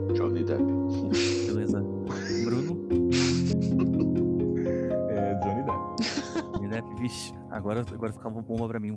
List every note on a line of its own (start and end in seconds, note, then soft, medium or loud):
0.00 2.86 G2 medium
0.00 1.12 A#4 medium
0.09 0.91 F4 soft
0.59 1.45 C#4 soft
1.12 2.03 F4 soft
1.69 2.66 G3 soft
2.29 2.89 F4 soft
2.90 6.92 F2 soft
2.90 4.14 F4 soft
3.10 7.10 C3 soft
3.29 7.30 F3 soft
3.50 7.50 G#3 soft
3.71 7.72 C4 soft
3.93 7.83 D#4 soft
4.15 7.82 F4 soft
4.39 7.82 G#4 soft
4.66 7.83 C5 soft
4.90 7.83 D#5 soft
5.17 7.83 F5 soft
5.42 7.82 G#5 soft
5.69 7.82 C6 soft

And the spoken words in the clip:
Johnny Depp. Beleza. Bruno. É Johnny Depp. Johnny Depp, vixe. Agora, agora ficava bomba pra mim.